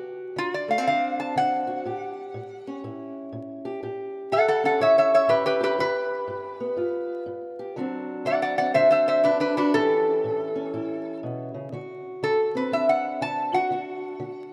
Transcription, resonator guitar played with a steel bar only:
0.38 0.53 F4 medium
0.54 0.69 D5 medium
0.71 0.86 F5 medium
0.87 1.18 F5 medium
1.20 1.35 A5 medium
1.37 2.80 F#5 loud
4.32 4.47 A4 medium
4.32 4.48 F#5 medium
4.48 4.63 A4 medium
4.48 4.64 F#5 medium
4.65 4.80 A4 medium
4.65 4.80 F#5 medium
4.81 4.97 C#5 medium
4.81 4.97 E5 medium
4.98 5.12 C#5 medium
4.98 5.13 E5 medium
5.14 5.29 C#5 medium
5.14 5.30 E5 medium
5.29 5.44 G4 medium
5.29 5.45 B4 medium
5.46 5.61 G4 medium
5.46 5.62 B4 medium
5.63 5.78 G4 medium
5.63 5.79 B4 medium
5.80 7.24 B4 loud
8.26 8.41 D5 medium
8.26 8.41 F#5 medium
8.42 8.57 D5 medium
8.42 8.57 F#5 medium
8.58 8.73 D5 medium
8.58 8.74 F#5 medium
8.74 8.89 C5 medium
8.74 8.91 E5 loud
8.91 9.06 C5 medium
8.91 9.07 E5 medium
9.08 9.23 C5 medium
9.08 9.24 E5 medium
9.24 9.39 D4 medium
9.24 9.40 B4 medium
9.40 9.56 D4 medium
9.40 9.57 B4 medium
9.57 9.73 D4 medium
9.57 9.74 B4 medium
9.74 11.19 A4 loud
12.24 12.55 A4 medium
12.57 12.72 B4 medium
12.73 12.88 E5 medium
12.89 13.21 F#5 medium
13.22 13.54 A5 medium
13.54 14.51 F#5 medium

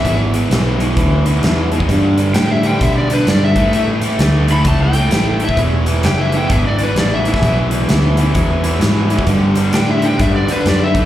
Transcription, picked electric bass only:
0.05 0.49 G#1 medium
0.50 0.95 B1 medium
0.97 1.42 D2 medium
1.43 1.87 E2 medium
1.89 2.33 G2 medium
2.34 2.79 A2 medium
2.81 3.26 B2 medium
3.27 3.72 G2 medium
3.73 4.00 A2 medium
4.01 muted picked electric bass stroke soft
4.19 4.64 D2 medium
4.65 5.10 C#2 medium
5.12 5.56 A1 medium
5.57 6.02 E1 medium
6.04 6.48 F#1 medium
6.50 6.95 G#1 medium
6.96 7.41 A1 medium
7.43 7.87 B1 medium
7.88 8.33 D2 medium
8.35 8.79 E2 medium
8.80 9.25 G#2 medium
9.27 9.72 G2 medium
9.74 10.18 A2 medium
10.19 10.46 G2 medium
10.48 muted picked electric bass stroke soft
10.66 11.05 F#2 medium

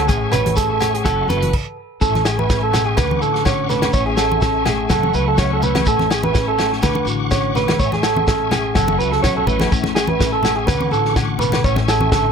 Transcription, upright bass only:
0.09 0.31 A1 loud
0.31 1.01 A1 loud
1.06 1.27 F#1 medium
1.28 1.51 F#1 medium
2.01 2.94 A1 medium
2.98 3.20 D2 loud
3.21 3.90 A1 medium
3.93 4.86 A1 loud
4.90 5.12 F#1 medium
5.14 5.86 C#2 medium
5.86 6.79 A1 loud
6.83 7.04 D2 loud
7.05 7.74 A1 loud
7.79 8.71 A1 medium
8.76 8.97 F#1 medium
8.99 9.21 C#2 medium
9.24 9.45 B1 loud
9.47 9.72 A1 loud
9.72 10.64 A1 medium
10.68 10.90 D2 medium
10.91 11.59 A1 loud
11.64 12.31 A1 loud

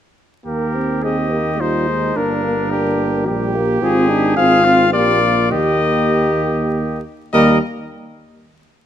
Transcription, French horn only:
1.04 1.16 G#4 medium
1.32 1.59 G4 soft
1.60 1.89 F4 soft
1.88 2.15 D#4 soft
2.16 2.43 D4 soft
2.44 2.56 A#3 soft
2.71 3.28 D4 medium
3.26 3.81 G4 medium
3.82 4.11 F4 medium
4.10 4.37 D#4 medium
4.37 4.93 F4 medium
4.93 5.22 G4 medium
5.22 5.51 F4 medium
5.52 7.00 G4 medium
7.34 7.59 A#3 medium

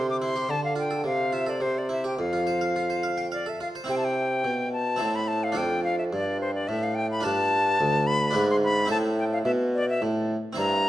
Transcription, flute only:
0.10 0.20 D6 medium
0.21 0.52 C6 medium
0.50 0.64 A5 loud
0.64 0.77 F5 medium
0.79 1.05 G5 medium
1.06 1.35 F5 medium
1.34 1.51 E5 medium
1.49 1.63 D5 medium
1.62 1.80 C5 medium
1.78 1.91 D5 medium
1.91 2.04 E5 medium
2.06 2.18 G5 medium
2.19 3.30 F5 medium
3.32 3.51 D5 medium
3.49 3.61 E5 medium
3.62 3.68 F5 medium
3.90 3.96 G5 medium
3.97 4.06 A5 medium
4.04 4.72 G5 medium
4.73 5.17 A5 medium
5.15 5.29 B5 medium
5.28 5.45 A5 medium
5.44 5.59 F5 medium
5.57 5.84 G5 medium
5.84 5.98 F5 medium
5.98 6.04 E5 medium
6.12 6.40 D5 medium
6.41 6.54 C5 medium
6.55 6.69 D5 medium
6.68 6.85 E5 medium
6.83 6.96 F5 medium
6.95 7.10 G5 medium
7.12 7.26 B5 medium
7.24 8.08 A5 loud
8.07 8.49 B5 loud
8.51 8.57 C6 medium
8.63 8.90 B5 loud
8.91 8.97 A5 loud
9.19 9.25 G5 medium
9.33 9.39 F5 medium
9.45 9.51 E5 medium
9.75 9.88 D5 medium
9.90 10.03 E5 medium
10.58 10.89 A#5 loud

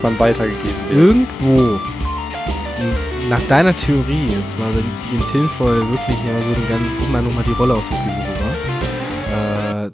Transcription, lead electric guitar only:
0.07 0.20 A#4 medium
0.23 1.09 G4 medium
1.58 1.86 D6 loud
2.05 2.18 C6 medium
2.18 2.32 A#5 medium
2.35 2.47 F5 medium
2.51 2.63 A#5 medium
2.66 2.81 D5 medium
2.81 2.96 C5 medium
2.96 3.08 A#4 medium
3.11 3.53 F#4 loud
5.21 5.49 D6 medium
5.67 5.80 D6 medium
5.82 5.95 A#5 medium
5.97 6.10 F5 medium
6.12 6.25 A#5 medium
6.27 6.40 D5 medium
6.41 6.55 D5 medium
6.57 6.70 A#4 loud
6.72 7.14 E4 loud
7.48 7.75 D6 loud
7.76 7.90 A#5 medium
7.92 8.06 G5 loud
8.09 8.22 F5 medium
8.25 8.37 D5 medium
8.41 8.53 C5 medium
8.54 8.67 A#4 medium
8.68 8.84 F4 medium
8.81 8.97 D4 medium
8.81 9.10 C5 loud
8.99 9.22 D4 loud
9.10 9.55 C#5 loud
9.56 9.73 C#5 medium

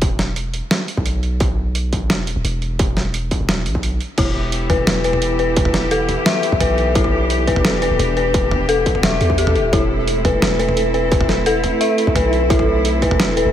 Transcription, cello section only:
4.18 9.69 E3 medium
4.18 9.69 B3 medium
4.18 6.93 E4 medium
4.18 9.69 G4 medium
6.96 9.70 D4 medium
9.73 13.53 A3 medium
9.73 13.53 C4 medium
9.73 13.53 E4 medium

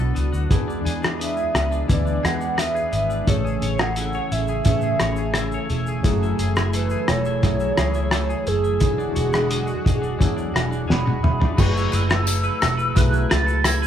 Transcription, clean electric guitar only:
0.00 0.88 D3 medium
0.00 0.15 B3 medium
0.00 0.31 F#4 soft
0.00 0.57 A4 medium
0.15 1.19 B3 medium
0.32 0.57 F#4 medium
0.50 1.88 E3 medium
0.68 1.01 D4 medium
0.85 1.36 G#4 medium
1.02 1.70 D4 medium
1.20 1.53 B3 medium
1.37 2.23 G#4 medium
1.54 2.56 B3 medium
1.71 2.04 D4 medium
1.88 5.38 E3 medium
2.05 2.39 D4 soft
2.23 2.75 G#4 medium
2.41 3.08 D4 medium
2.57 2.90 B3 medium
2.75 3.44 G#4 medium
2.92 3.27 B3 medium
3.10 3.34 D4 soft
3.28 4.65 A3 medium
3.44 3.79 G#4 medium
3.63 4.14 C#5 medium
3.80 4.49 G#4 medium
3.97 4.31 E4 medium
4.15 5.01 C#5 medium
4.32 5.36 E4 medium
4.49 4.83 G#4 medium
4.66 6.42 A3 medium
4.83 5.18 G#4 medium
5.01 5.54 C#5 medium
5.18 5.88 G#4 medium
5.36 5.71 E4 medium
5.54 9.01 C#5 medium
5.71 6.22 E4 medium
5.88 6.39 G#4 soft
6.06 7.43 F#3 medium
6.23 6.56 E4 medium
6.39 6.91 G#4 medium
6.57 7.26 E4 medium
6.74 7.07 A3 medium
6.91 7.78 G#4 medium
7.08 8.11 A3 medium
7.26 7.60 E4 medium
7.43 8.80 F#3 medium
7.60 7.95 E4 soft
7.78 8.29 G#4 medium
7.95 8.63 E4 medium
8.12 8.46 A3 medium
8.29 9.01 G#4 medium
8.47 8.88 A3 medium
8.64 8.98 E4 soft
8.80 10.18 E3 medium
8.98 9.31 D4 medium
9.15 9.67 F#4 medium
9.33 10.00 D4 medium
9.50 9.84 G#3 medium
9.67 10.54 F#4 medium
9.85 10.87 G#3 medium
10.02 10.35 D4 medium
10.19 11.57 E3 medium
10.36 10.70 D4 medium
10.54 11.05 F#4 medium
10.71 11.39 D4 medium
10.88 11.23 G#3 medium
11.06 11.78 F#4 medium
11.23 12.12 G#3 medium
11.40 11.65 D4 soft
11.57 12.94 F#3 medium
11.57 11.92 B4 medium
11.75 12.25 E4 medium
11.92 12.43 B4 medium
12.09 12.60 A4 medium
12.27 13.11 E4 medium
12.44 12.77 B4 medium
12.61 13.46 A4 medium
12.77 12.95 B4 medium
12.95 13.86 F#3 medium
12.95 13.29 B4 medium
13.12 13.63 E4 medium
13.30 13.82 B4 medium
13.46 13.86 A4 medium
13.65 13.86 E4 medium
13.82 13.86 B4 medium

